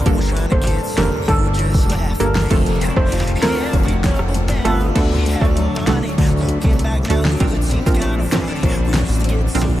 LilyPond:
<<
  \new Staff \with { instrumentName = "Steel pan" } { \time 4/4 \key d \phrygian \tempo 4 = 98 r8. c''16 r8 bes'16 r16 a'8. r8. bes'16 r16 | r8. c''16 r8 bes'16 r4. r16 a'16 r16 | r1 | r1 | }
  \new Staff \with { instrumentName = "Synth pluck" } { \time 4/4 \key d \phrygian <bes d' g' a'>16 r8 <bes d' g' a'>16 r8 <bes d' g' a'>16 r4. r16 <bes d' g' a'>8 | <a c' f' a'>16 r8 <a c' f' a'>16 r8 <a c' f' a'>16 r4. r16 <a c' f' a'>8 | <a d' fis' a'>16 r8 <a d' fis' a'>16 r8 <a d' fis' a'>16 r4. r16 <a d' fis' a'>8 | <c' d' f' bes'>16 r8 <c' d' f' bes'>16 r8 <c' d' f' bes'>16 r4. r16 <c' d' f' bes'>8 | }
  \new Staff \with { instrumentName = "Nylon-string guitar" } { \time 4/4 \key d \phrygian g,8 d'8 a'8 d'8 bes8 d'8 bes8 a'8 | f,8 c'8 f'8 c'8 a8 c'8 a8 f'8 | <d d'>8 a8 fis8 d'8 a8 d'8 a8 d'8 | d'8 c'8 f8 c'16 d'16 c'8 d'8 c'8 d'8 | }
  \new Staff \with { instrumentName = "Analog synth bass" } { \clef bass \time 4/4 \key d \phrygian g,,8. g,,8 r16 f,,16 r16 g,,8. f,,8. g,,8 | f,,8. f,,8. r8 f,,8. f,,8. g,,8 | d,8. d,8 r16 c,16 r16 d,8. c,8. d,8 | bes,,8. bes,,8. r8 bes,,8. a,,8. bes,,8 | }
  \new DrumStaff \with { instrumentName = "Drums" } \drummode { \time 4/4 <hh bd>8 hh16 bd16 hh8 <hh sn>8 <hh bd>8 hh16 bd16 hh8 hh16 sn16 | <hh bd>16 hh16 hh16 bd16 hh16 hh16 <hh sn>8 <hh bd>16 hh16 <hh bd sn>16 ss16 hh16 hh16 hh8 | <cymc hh bd>8 hh16 bd16 hh8 <hh sn>8 <hh bd>8 hh16 bd16 hh8 hh16 sn16 | <hh bd>8 hh16 bd16 hh8 <hh sn>8 <hh bd>8 <hh sn>8 hh8 hh8 | }
>>